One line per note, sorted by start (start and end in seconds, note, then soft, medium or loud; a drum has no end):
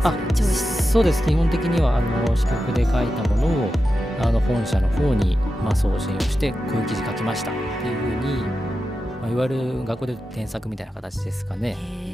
0.00 6.16 D3 medium
0.00 6.16 F#3 medium
0.00 6.16 G3 medium
0.00 6.16 B3 medium
0.00 6.16 F#4 medium
0.05 closed hi-hat medium
0.18 closed hi-hat medium
0.30 kick loud
0.30 closed hi-hat medium
0.43 closed hi-hat soft
0.54 closed hi-hat medium
0.67 closed hi-hat medium
0.79 kick loud
0.79 closed hi-hat medium
1.04 kick medium
1.04 closed hi-hat medium
1.04 high conga medium
1.17 closed hi-hat soft
1.28 kick loud
1.28 closed hi-hat medium
1.53 closed hi-hat medium
1.53 high conga medium
1.66 closed hi-hat medium
1.77 kick loud
2.02 closed hi-hat medium
2.15 closed hi-hat medium
2.27 kick loud
2.40 closed hi-hat soft
2.51 closed hi-hat medium
2.64 closed hi-hat medium
2.76 kick loud
3.00 closed hi-hat medium
3.00 high conga medium
3.25 kick loud
3.50 closed hi-hat medium
3.50 high conga medium
3.63 closed hi-hat medium
3.74 kick loud
4.12 closed hi-hat medium
4.23 kick loud
4.36 closed hi-hat soft
4.48 closed hi-hat medium
4.61 closed hi-hat medium
4.73 kick loud
4.86 closed hi-hat soft
4.97 kick medium
4.97 high conga medium
5.22 kick loud
5.35 closed hi-hat soft
5.46 closed hi-hat medium
5.46 high conga medium
5.71 kick loud
5.84 high conga medium
5.96 closed hi-hat medium
6.09 closed hi-hat medium
6.20 10.32 D3 medium
6.20 10.32 F#3 medium
6.20 10.32 A3 medium
6.20 10.32 B3 medium
6.20 10.32 F#4 medium
6.20 kick loud
6.20 snare loud